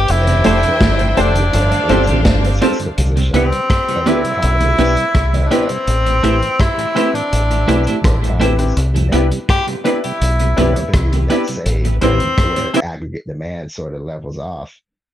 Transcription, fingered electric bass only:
0.09 F1
0.46 F1
0.81 G1
1.18 F1
1.54 G1
1.90 G1
2.09 A1
2.25 G1
2.98 C2
3.33 C2
4.43 B1
4.79 B1
5.15 C2
5.87 A1
6.24 A1
7.33 A1
7.69 B1
8.04 A1
8.77 C2
9.13 C2
10.21 B1
10.58 B1
10.94 C2
11.66 A1
12.02 A1

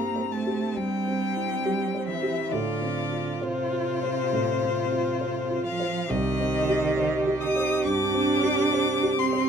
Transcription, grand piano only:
Already playing: G2 C4 E4 G4
0.16 C5
0.47 G4
0.77 G3
1.08 C4
1.37 E4
1.66 G4
1.95 C5
2.23 G4
2.53 A2
2.82 C4
3.12 F4
3.42 C5
3.72 F4
4.03 C5
4.33 A2
4.62 C4
4.92 F4
5.21 C5
5.51 F4
5.80 C5
6.10 C2
6.40 C4
6.69 G4
6.97 C5
7.27 G4
7.56 C5
7.85 G2
8.14 C4
8.43 G4
8.73 C5
9.03 G4
9.33 C5

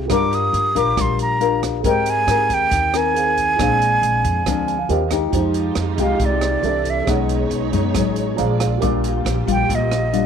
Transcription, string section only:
5.33 G#3 D#4 F4 G4
6.63 C4 E4 A4 D5
7.06 B3 D#4 G#4 C#5
8.38 A#3 F4 D5
8.81 A#3 G4

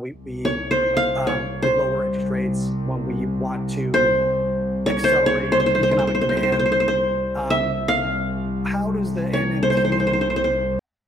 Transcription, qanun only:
0.45 C#5
0.71 C5
0.97 F5
1.27 C#5
1.62 C5
3.94 C5
4.86 C#5
5.04 C5
5.26 C#5
5.52 C5
5.60 C5
5.66 C5
5.75 C5
5.83 C5
5.91 C5
5.99 C5
6.07 C5
6.15 C5
6.21 C5
6.29 C5
6.37 C5
6.43 C5
6.52 C5
6.59 C5
6.66 C5
6.72 C5
6.80 C5
6.88 C5
7.50 E5
7.88 F5
9.33 C#5
9.63 C5
9.70 C5
9.77 C5
9.85 C5
9.92 C5
10.00 C5
10.07 C5
10.13 C5
10.21 C5
10.30 C5
10.36 C5
10.44 C5

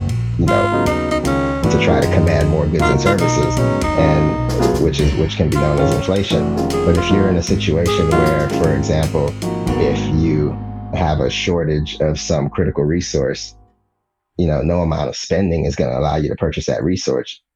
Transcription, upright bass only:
0.07 A#1
0.47 G#1
0.85 D#2
1.24 C#2
1.63 G#2
2.01 F#2
2.39 F2
2.79 C#2
3.18 B1
3.57 A#1
3.69 G#1
3.83 F1
3.95 G#1
4.33 B1
4.73 C#2
5.12 G#1
6.30 F1
7.33 muted upright bass stroke
7.48 G#1
8.64 G#1
9.66 G#1

